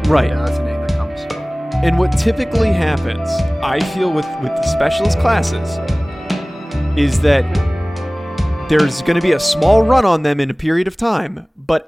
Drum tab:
HH |xxxxxx|xxxxxx|xxxxxx|xxxxxx|
SD |---r--|---o--|---o--|---o--|
BD |o-o--o|o-o---|o-o--o|o-o---|